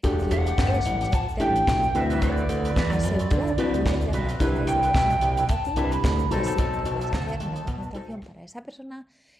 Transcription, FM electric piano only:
X:1
M:4/4
L:1/8
Q:"Swing 16ths" 1/4=110
K:Em
V:1 name="FM electric piano"
[DFGA]2 z3 [DEGA]2 [CEFB]- | [CEFB]2 z3 [CEFB]2 z | [DEG^AB]2 z3 [DEGAB]2 [^DF=Ac]- | [^DFAc]2 z3 [DFAc]2 z |]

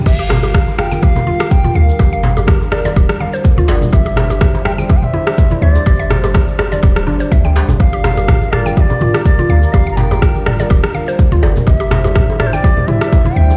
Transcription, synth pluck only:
X:1
M:4/4
L:1/16
Q:"Swing 16ths" 1/4=124
K:Gdor
V:1 name="Synth pluck"
G G z G G z f g G z F G z F f z | G f z G G z d d G z f c z F d z | G G z G G z e g G z E G z E e z | G e z G G z d d G z D c e g G z |
G G z G G z f g G z F G z F f z | G f z G G z d d G z f c z F d z | G G z G G z e g G z E G z E e z |]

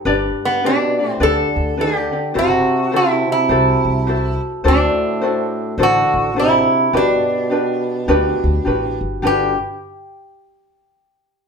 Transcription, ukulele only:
X:1
M:4/4
L:1/8
Q:"Swing" 1/4=105
K:G
V:1 name="Ukulele"
[DGBd]2 [DGBd] [DGd] [DGBd]2 [DGBd] [DGd] | [EFAc]2 [EFAc]2 [EFAc]2 [EFAc]2 | [DFAc]2 [DFAc]2 [DFAc]2 [DFAc]2 | [DFGB]2 [DFGB]2 [DFGB]2 [DFGB]2 |
[DFGB] z6 z |]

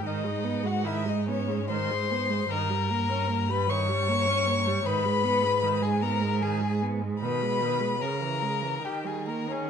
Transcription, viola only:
X:1
M:3/4
L:1/16
Q:1/4=75
K:G#m
V:1 name="Viola" clef=bass
D, G, B, G, D, G, B, G, D, G, B, G, | D, =G, A, C A, G, D, G, A, C A, G, | D, G, B, G, D, G, B, G, D, G, B, G, | D, G, D, G, C, E, G, E, D, =G, A, C |]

